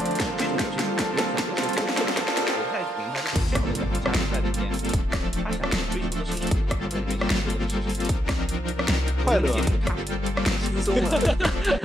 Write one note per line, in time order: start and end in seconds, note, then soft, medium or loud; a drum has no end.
0.00 0.18 D2 medium
0.00 1.74 D3 medium
0.00 0.18 F3 medium
0.00 0.18 A3 medium
0.00 0.22 A3 medium
0.00 0.18 C4 medium
0.00 0.20 C4 medium
0.00 0.18 D4 medium
0.00 0.21 D4 medium
0.00 3.32 F4 medium
0.00 0.18 A4 medium
0.00 0.21 A4 loud
0.00 1.74 C5 medium
0.00 0.18 D5 medium
0.00 closed hi-hat soft
0.00 riser medium
0.06 closed hi-hat medium
0.11 closed hi-hat soft
0.15 0.95 F3 medium
0.15 0.96 A#3 medium
0.15 closed hi-hat medium
0.20 1.76 G2 medium
0.20 0.97 G3 medium
0.20 3.32 A#3 medium
0.20 0.97 A#3 medium
0.20 0.97 C4 medium
0.20 0.98 D4 medium
0.20 0.97 F4 medium
0.20 1.76 A4 medium
0.20 0.97 A4 medium
0.20 0.98 A4 medium
0.20 kick medium
0.20 snare medium
0.20 closed hi-hat medium
0.40 snare medium
0.40 closed hi-hat medium
0.59 kick medium
0.59 snare medium
0.59 closed hi-hat medium
0.79 snare medium
0.79 closed hi-hat medium
0.97 1.74 F3 medium
0.97 1.76 G3 medium
0.97 1.75 A#3 medium
0.97 1.76 A#3 medium
0.97 1.76 C4 medium
0.97 1.77 D4 medium
0.97 1.76 F4 medium
0.97 1.76 A4 medium
0.97 kick loud
0.97 snare medium
0.97 closed hi-hat medium
1.01 1.77 A4 loud
1.18 snare medium
1.18 closed hi-hat medium
1.38 kick loud
1.38 snare medium
1.38 closed hi-hat medium
1.58 snare medium
1.58 closed hi-hat soft
1.63 closed hi-hat medium
1.69 closed hi-hat soft
1.73 2.14 F3 medium
1.73 2.15 A#3 medium
1.73 closed hi-hat medium
1.77 3.34 C3 medium
1.77 3.34 D#3 medium
1.77 2.16 G3 medium
1.77 2.16 A#3 medium
1.77 2.16 C4 medium
1.77 2.16 D4 medium
1.77 2.16 F4 medium
1.77 2.16 A4 medium
1.77 2.17 A4 medium
1.77 3.34 D5 medium
1.77 kick loud
1.77 snare medium
1.77 closed hi-hat medium
1.89 snare medium
1.97 snare loud
1.97 closed hi-hat medium
2.08 snare medium
2.15 2.54 F3 medium
2.15 2.55 G3 medium
2.15 2.55 A#3 medium
2.15 2.55 C4 medium
2.15 2.56 D4 medium
2.15 2.55 F4 medium
2.15 2.55 A4 medium
2.15 kick loud
2.15 snare loud
2.15 closed hi-hat medium
2.19 2.56 A4 loud
2.28 snare medium
2.37 snare loud
2.37 closed hi-hat medium
2.48 snare medium
3.16 snare medium
3.27 snare medium
3.36 4.13 G1 medium
3.36 4.12 G3 medium
3.36 4.12 A#3 medium
3.36 4.12 C4 medium
3.36 4.12 F4 medium
3.36 4.12 A4 medium
3.36 kick loud
3.36 closed hi-hat medium
3.36 crash loud
3.36 impact medium
3.55 kick loud
3.55 cross-stick medium
3.55 closed hi-hat medium
3.75 closed hi-hat medium
3.95 closed hi-hat medium
4.06 cross-stick medium
4.14 4.92 G1 loud
4.14 4.91 G3 medium
4.14 4.91 A#3 medium
4.14 4.91 C4 medium
4.14 4.91 F4 medium
4.14 4.91 A4 medium
4.14 snare loud
4.14 closed hi-hat medium
4.34 closed hi-hat medium
4.54 closed hi-hat medium
4.74 open hi-hat medium
4.79 closed hi-hat medium
4.85 closed hi-hat medium
4.89 closed hi-hat medium
4.93 5.71 D1 medium
4.93 5.70 F3 medium
4.93 5.70 A3 medium
4.93 5.70 C4 medium
4.93 5.70 D4 medium
4.93 5.70 A4 medium
4.93 kick loud
4.93 closed hi-hat medium
5.13 kick loud
5.13 cross-stick medium
5.13 snare medium
5.13 closed hi-hat medium
5.33 closed hi-hat medium
5.53 closed hi-hat medium
5.64 cross-stick medium
5.72 6.50 D1 medium
5.72 6.49 F3 medium
5.72 6.49 A3 medium
5.72 6.49 C4 medium
5.72 6.49 D4 medium
5.72 6.49 A4 medium
5.72 snare loud
5.72 closed hi-hat medium
5.92 closed hi-hat medium
6.12 closed hi-hat medium
6.32 open hi-hat medium
6.37 closed hi-hat medium
6.42 closed hi-hat soft
6.47 closed hi-hat medium
6.51 7.29 G1 loud
6.51 7.28 G3 medium
6.51 7.28 A#3 medium
6.51 7.28 C4 medium
6.51 7.28 F4 medium
6.51 7.28 A4 medium
6.51 kick loud
6.51 closed hi-hat medium
6.71 kick loud
6.71 cross-stick medium
6.71 closed hi-hat medium
6.91 closed hi-hat medium
7.11 closed hi-hat medium
7.21 cross-stick medium
7.30 8.11 G1 loud
7.30 8.07 G3 medium
7.30 8.07 A#3 medium
7.30 8.07 C4 medium
7.30 8.07 F4 medium
7.30 8.07 A4 medium
7.30 snare loud
7.30 closed hi-hat medium
7.50 closed hi-hat medium
7.70 closed hi-hat medium
7.89 open hi-hat medium
7.95 closed hi-hat medium
8.00 closed hi-hat medium
8.05 closed hi-hat medium
8.09 8.86 C2 loud
8.09 8.86 F3 medium
8.09 8.86 C4 medium
8.09 8.86 D4 medium
8.09 8.86 D#4 medium
8.09 8.86 A#4 medium
8.09 kick loud
8.09 closed hi-hat medium
8.29 kick loud
8.29 cross-stick medium
8.29 snare medium
8.29 closed hi-hat medium
8.49 closed hi-hat medium
8.68 closed hi-hat medium
8.79 cross-stick medium
8.88 9.65 C2 loud
8.88 9.65 F3 medium
8.88 9.65 C4 medium
8.88 9.65 D4 medium
8.88 9.65 D#4 medium
8.88 9.65 A#4 medium
8.88 snare loud
8.88 closed hi-hat medium
9.08 closed hi-hat medium
9.28 closed hi-hat medium
9.47 open hi-hat medium
9.53 closed hi-hat medium
9.58 closed hi-hat soft
9.63 closed hi-hat medium
9.67 10.44 G1 loud
9.67 10.44 G3 medium
9.67 10.44 A#3 medium
9.67 10.44 C4 medium
9.67 10.44 F4 medium
9.67 10.44 A4 medium
9.67 kick loud
9.67 closed hi-hat medium
9.87 kick loud
9.87 cross-stick medium
9.87 closed hi-hat medium
10.07 closed hi-hat medium
10.26 closed hi-hat medium
10.37 cross-stick medium
10.46 11.23 G1 medium
10.46 11.23 G3 medium
10.46 11.23 A#3 medium
10.46 11.23 C4 medium
10.46 11.23 F4 medium
10.46 11.23 A4 medium
10.46 snare loud
10.46 closed hi-hat medium
10.66 closed hi-hat medium
10.86 closed hi-hat medium
11.05 open hi-hat medium
11.11 closed hi-hat medium
11.16 closed hi-hat soft
11.21 closed hi-hat medium
11.25 11.78 D1 loud
11.25 11.78 F3 medium
11.25 11.78 A3 medium
11.25 11.78 C4 medium
11.25 11.78 D4 medium
11.25 11.78 A4 medium
11.25 kick loud
11.25 closed hi-hat medium
11.45 kick loud
11.45 cross-stick medium
11.45 snare medium
11.45 closed hi-hat medium
11.65 closed hi-hat medium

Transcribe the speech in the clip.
呃这种游戏有很多时候都特别火。我不太明白，就是这样的玩家他在里面他想追求的是什么呢？他在里面想获得的是什么呢？快乐就是他轻松啊，